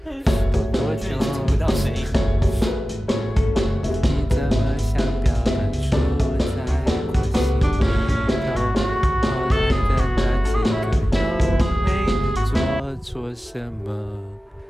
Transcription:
0.26 upright bass F#1, upright piano A3 F#4 G#4 C#5, kick, snare, closed hi-hat
0.54 upright piano A3 F#4 G#4 C#5, kick, closed hi-hat
0.63 upright bass A1
0.72 upright bass A1, upright piano A3 F#4 G#4 B4, snare, closed hi-hat
0.80 upright piano C#5
1.00 upright bass G#1, closed hi-hat
1.20 upright bass A1, upright piano A3 F#4 G#4 C#5, snare, closed hi-hat
1.48 upright bass G#1, kick, closed hi-hat
1.67 upright bass F#1, upright piano G#3 F#4 G#4 C#5, snare, closed hi-hat
1.73 upright piano A3
1.94 upright bass E1, closed hi-hat
2.06 closed hi-hat
2.14 upright bass F#1, upright piano A3 F#4 G#4 C#5, kick, snare, closed hi-hat
2.41 upright piano A3 F#4 G#4 C#5, kick, closed hi-hat
2.52 upright bass A1
2.61 upright bass A1, upright piano A3 F#4 G#4 A#4, snare, closed hi-hat
2.67 upright piano B4
2.89 upright bass G#1, closed hi-hat
3.08 upright bass A1, upright piano G#3 F#4 G#4 C#5, hollow-body jazz guitar E4 C#5, snare, closed hi-hat
3.13 upright piano A3
3.36 upright bass G#1, hollow-body jazz guitar C#4 A4, kick, closed hi-hat
3.55 upright bass F#1, upright piano A3 F#4 G#4 C#5, hollow-body jazz guitar A3 F#4, snare, closed hi-hat
3.83 upright bass E1, upright piano B3 E4 F#4 E5, closed hi-hat
3.89 upright piano G#4
3.94 closed hi-hat
4.03 kick, snare, closed hi-hat
4.30 upright piano B3 E4 G#4 B4, kick, closed hi-hat
4.41 upright bass E1
4.50 upright bass G#1, upright piano B3 E4 G#4 E5, snare, closed hi-hat
4.65 snare
4.78 upright bass G#1, closed hi-hat
4.98 upright bass F#1, upright piano B3 E4 G#4 E5, snare, closed hi-hat
5.25 upright bass G#1, kick, closed hi-hat
5.35 closed hi-hat
5.45 upright bass F#1, upright piano B3 E4 G#4 E5, snare, closed hi-hat
5.73 upright bass C#2, closed hi-hat
5.83 closed hi-hat
5.91 upright bass D2, upright piano B3 F#4 A4 D5, kick, snare, closed hi-hat
6.19 upright piano B3 F#4 A4 E5, kick, closed hi-hat
6.30 upright bass F#2
6.39 upright bass F#2, upright piano B3 F#4 A4 D5, snare, closed hi-hat
6.66 upright bass D2, saxophone section B3 D4 F#4, closed hi-hat
6.86 upright bass E2, upright piano B3 F#4 A4 D5, saxophone section B3 D4 F#4, snare, closed hi-hat
7.14 upright bass D2, saxophone section B3 D4 F#4, kick, closed hi-hat
7.23 closed hi-hat
7.34 upright bass C#2, upright piano B3 F#4 A4 B4, saxophone section B3 D4 F#4, snare, closed hi-hat
7.61 upright bass E1, tenor saxophone D4, kick, closed hi-hat
7.72 closed hi-hat
7.80 upright bass F#1, upright piano A3 F#4 G#4 C#5, tenor saxophone C#4, kick, snare, crash
8.09 upright bass E1, tenor saxophone C#4, kick, closed hi-hat
8.27 upright bass F#1, upright piano A3 F#4 G#4 B4, tenor saxophone E4, snare, closed hi-hat
8.33 upright piano C#5
8.43 snare
8.55 upright bass G#1, tenor saxophone F#4, closed hi-hat
8.74 upright piano A3 F#4 G#4 C#5, tenor saxophone F#4, snare, closed hi-hat
9.03 upright bass A1, kick, closed hi-hat
9.22 upright piano A3 F#4 G#4 C#5, snare, closed hi-hat
9.50 upright bass F#1, tenor saxophone A4, kick, closed hi-hat
9.59 upright bass E1
9.69 upright bass F#1, upright piano A3 F#4 G#4 C#5, tenor saxophone G#4, kick, snare, closed hi-hat
9.97 upright bass E1, tenor saxophone F#4, kick, closed hi-hat
10.16 upright bass F#1, upright piano A3 F#4 G#4 C#5, hollow-body jazz guitar E4 C#5, snare, closed hi-hat
10.44 upright bass G#1, hollow-body jazz guitar C#4 A4, closed hi-hat
10.55 tenor saxophone G#4
10.63 upright bass A1, upright piano A3 F#4 G#4 C5, hollow-body jazz guitar A3 F#4, tenor saxophone F#4, snare, closed hi-hat
10.70 tenor saxophone E4, upright piano C#5
10.84 tenor saxophone F#4
10.92 kick, closed hi-hat
11.01 upright bass F#1
11.12 upright piano A3 F#4 G#4 C#5, tenor saxophone E4, snare, closed hi-hat
11.39 upright bass E1, upright piano G#3 B3 E4 A#4, tenor saxophone E4, kick, closed hi-hat
11.46 upright bass F#1, upright piano B4
11.60 upright bass E1, tenor saxophone G#4, kick, snare, closed hi-hat
11.87 upright bass E1, kick, closed hi-hat
12.06 upright bass F#1, upright piano G#3 B3 E4 G#4, snare, closed hi-hat
12.22 snare
12.34 upright bass G#1, tenor saxophone F#4, closed hi-hat
12.54 upright bass E2, upright piano G#3 B3 E4 B4, tenor saxophone E4, snare, closed hi-hat

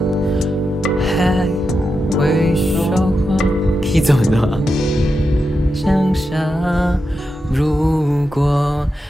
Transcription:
Already playing: fretless electric bass G1, tine electric piano G3 D4 F#4 A4 B4 D5
0.41 closed hi-hat
0.83 tine electric piano G3 D4 F#4, cross-stick, closed hi-hat
0.87 tine electric piano A4 B4
1.69 fretless electric bass F#1, kick, closed hi-hat
2.10 fretless electric bass G1, tine electric piano G3 D4 F4, closed hi-hat
2.15 tine electric piano A4 A#4
2.23 tine electric piano B4
2.96 kick, closed hi-hat
3.37 tine electric piano G3 D4 F4, cross-stick, closed hi-hat
3.42 tine electric piano A4 B4
3.84 fretless electric bass B1
4.24 fretless electric bass C#2, closed hi-hat
4.56 tine electric piano D3
4.62 tine electric piano D4
4.67 fretless electric bass D2, tine electric piano E4, kick, crash
4.73 tine electric piano F#4
4.80 tine electric piano B4

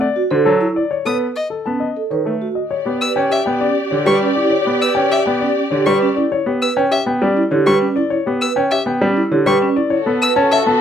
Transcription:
0.01 grand piano D5
0.16 vibraphone F#4
0.31 grand piano D3 C5, vibraphone A4
0.45 grand piano F#3 A4
0.61 vibraphone E4
0.76 grand piano D5
0.91 grand piano C#5
1.05 grand piano B3 A4, vibraphone B4, violin D#6
1.36 violin D#5
1.50 grand piano A4
1.66 grand piano B3 A5, vibraphone C#4
1.80 grand piano D#5
1.97 vibraphone A4
2.11 grand piano D#3 C#5, vibraphone B4
2.25 grand piano A3 A4
2.41 vibraphone F#4
2.55 grand piano D#5
2.71 clarinet G4, string section G4 D5, grand piano C#5
2.85 grand piano B3 G4
3.01 vibraphone B4, violin E6
3.16 grand piano C#4 G5
3.30 grand piano G4, violin E5
3.46 grand piano B3 G5
3.61 vibraphone C#4, grand piano D5
3.91 grand piano D3 C#5, vibraphone G4
4.05 grand piano G3 G4, vibraphone B4, violin C#6
4.21 vibraphone C#4
4.35 vibraphone E4, grand piano D5
4.50 grand piano C#5
4.65 grand piano B3 G4
4.82 vibraphone B4, violin E6
4.95 grand piano C#4 G5
5.10 grand piano G4, violin E5
5.26 grand piano B3 G5
5.40 vibraphone C#4, grand piano D5
5.71 grand piano D3 C#5, vibraphone G4
5.86 grand piano G3 G4, vibraphone B4, violin C#6
6.02 vibraphone C#4
6.16 vibraphone E4, grand piano D5
6.32 grand piano C#5
6.46 grand piano B3 G4
6.62 vibraphone B4, violin E6
6.76 grand piano C#4 G5
6.91 grand piano G4, violin E5
7.06 grand piano B3 G5
7.22 grand piano G3 D5, vibraphone C#4
7.37 vibraphone E4
7.51 grand piano D3 C#5, vibraphone G4
7.66 grand piano G3 G4, vibraphone B4, violin C#6
7.82 vibraphone C#4
7.96 vibraphone E4, grand piano D5
8.10 grand piano C#5
8.26 grand piano B3 G4
8.41 vibraphone B4, violin E6
8.56 grand piano C#4 G5
8.71 grand piano G4, violin E5
8.86 grand piano B3 G5
9.01 grand piano G3 D5, vibraphone C#4
9.17 vibraphone E4
9.31 grand piano D3 C#5, vibraphone G4
9.46 grand piano G3 G4, vibraphone B4, violin C#6
9.62 vibraphone C#4
9.76 vibraphone E4, grand piano D5
9.90 string section F#4 A4, clarinet A4, grand piano C#5
10.06 grand piano B3 A4
10.22 vibraphone B4, violin E6
10.36 grand piano C#4 A5
10.52 grand piano A4, violin E5
10.66 grand piano B3 A5

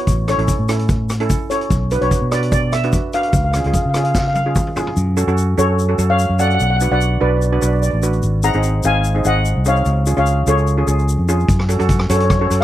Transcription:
Already playing: steel pan C#5
0.07 fingered electric bass A1, kick, closed hi-hat, shaker
0.28 steel pan C#4 E4 A4 C#5, cross-stick, closed hi-hat, shaker
0.38 fingered electric bass A1, steel pan C#4 E4 A4, closed hi-hat
0.48 kick, closed hi-hat, shaker
0.59 fingered electric bass A2
0.69 steel pan C#4 E4 A4, cross-stick, closed hi-hat, shaker
0.79 closed hi-hat
0.89 kick, closed hi-hat, shaker
1.09 cross-stick, closed hi-hat, shaker
1.20 steel pan C#4 E4 A4, closed hi-hat
1.30 kick, closed hi-hat, shaker
1.50 steel pan C#4 E4 A4 C#5, closed hi-hat, shaker
1.61 closed hi-hat
1.70 fingered electric bass B1, kick, closed hi-hat, shaker
1.91 steel pan D4 F#4 B4, closed hi-hat, shaker
2.01 fingered electric bass B1, steel pan D4 F#4 B4 C#5, closed hi-hat
2.11 kick, closed hi-hat, shaker
2.22 fingered electric bass B2
2.32 steel pan D4 F#4 B4 D5, cross-stick, closed hi-hat, shaker
2.43 closed hi-hat
2.52 steel pan D5, kick, closed hi-hat, shaker
2.72 steel pan E5, cross-stick, closed hi-hat, shaker
2.83 steel pan D4 F#4 B4, closed hi-hat
2.93 kick, closed hi-hat, shaker
3.13 steel pan D4 F#4 B4 F5, closed hi-hat, shaker
3.22 steel pan F5, closed hi-hat
3.29 steel pan F5
3.33 fingered electric bass C#2, steel pan F5, kick, closed hi-hat, shaker
3.44 steel pan F5
3.52 steel pan F5, cross-stick, closed hi-hat, shaker
3.56 steel pan C#4 F4 G#4
3.60 steel pan F5
3.64 fingered electric bass C#2, steel pan C#4 F4 G#4 F5, closed hi-hat
3.73 steel pan F5, kick, closed hi-hat, shaker
3.82 fingered electric bass C#3, steel pan F5
3.89 steel pan F5
3.94 steel pan C#4 F4 G#4 F5, cross-stick, closed hi-hat, shaker
4.04 steel pan F5, closed hi-hat
4.11 steel pan F5, kick, snare, shaker
4.19 steel pan F5
4.28 steel pan F5
4.34 steel pan F5, high tom, shaker
4.46 steel pan C#4 F4 G#4
4.55 kick, mid tom, shaker
4.67 mid tom
4.76 steel pan C#4 F4 G#4, floor tom, shaker
4.87 floor tom
4.97 fingered electric bass F#2, shaker
5.17 steel pan C#4 F#4 A4, shaker
5.27 fingered electric bass F#2, steel pan C#4 F#4 A4, shaker
5.38 shaker
5.58 fingered electric bass F#2, steel pan C#4 F#4 A4 C#5, shaker
5.79 shaker
5.89 steel pan C#4 F#4 A4
5.98 fingered electric bass F#2, steel pan C#4 F#4 A4, shaker
6.10 steel pan C#5 F5
6.19 shaker
6.29 fingered electric bass F#2
6.39 steel pan C#4 F#4 A4 D5 F#5, shaker
6.48 steel pan F#5, shaker
6.55 steel pan F#5
6.60 fingered electric bass B1, steel pan F#5, shaker
6.70 steel pan F#5
6.77 steel pan F#5, shaker
6.81 steel pan D4 F#4 B4
6.91 fingered electric bass B1, steel pan D4 F#4 B4 D5 F#5
7.01 shaker
7.20 fingered electric bass B1, steel pan D4 F#4 B4 D5
7.30 steel pan D5
7.37 steel pan D5
7.42 steel pan D5, shaker
7.52 steel pan D4 F#4 B4 D5
7.61 fingered electric bass B1, steel pan D4 F#4 B4 D5, shaker
7.68 steel pan D5
7.75 steel pan D5
7.82 steel pan D5, shaker
7.91 fingered electric bass A1, steel pan D5
8.03 steel pan D4 F#4 B4, shaker
8.13 shaker
8.23 fingered electric bass G#1, shaker
8.43 steel pan C4 D#4 G#4 F#5 A#5, shaker
8.53 fingered electric bass G#1, steel pan C4 D#4 G#4, shaker
8.63 shaker
8.83 fingered electric bass G#1, steel pan C4 D#4 G#4 F5 G#5, shaker
9.04 shaker
9.15 steel pan C4 D#4 G#4
9.25 fingered electric bass G#1, steel pan C4 D#4 G#4 D#5 F#5, shaker
9.45 shaker
9.56 fingered electric bass C2
9.65 steel pan C4 D#4 G#4 C#5 F5, shaker
9.76 shaker
9.85 fingered electric bass C#2, shaker
10.06 steel pan C#4 F4 G#4, shaker
10.17 fingered electric bass C#2, steel pan C#4 F4 G#4 C#5 F5, shaker
10.26 shaker
10.47 fingered electric bass C#2, steel pan C#4 F4 G#4 A4 C#5, shaker
10.58 shaker
10.67 shaker
10.78 steel pan C#4 F4 G#4
10.87 fingered electric bass C#2, steel pan C#4 F4 G#4, shaker
10.99 shaker
11.09 shaker
11.18 fingered electric bass F2
11.29 steel pan C#4 F4 G#4, shaker
11.40 shaker
11.48 fingered electric bass F#2, kick, closed hi-hat, shaker
11.59 cross-stick
11.68 steel pan C#4 F#4 A4, closed hi-hat, shaker
11.79 fingered electric bass F#2, steel pan C#4 F#4 A4, closed hi-hat, shaker
11.89 kick, closed hi-hat, shaker
11.99 cross-stick
12.09 fingered electric bass F#2, steel pan C#4 F#4 A4 C#5, closed hi-hat, shaker
12.18 steel pan C#5, closed hi-hat
12.25 steel pan C#5
12.30 steel pan C#5, kick, cross-stick, closed hi-hat, shaker
12.40 steel pan C#4 F#4 A4 C#5
12.47 fingered electric bass F#2, steel pan C#4 F#4 C#5
12.51 steel pan A4, closed hi-hat, shaker
12.61 steel pan F5

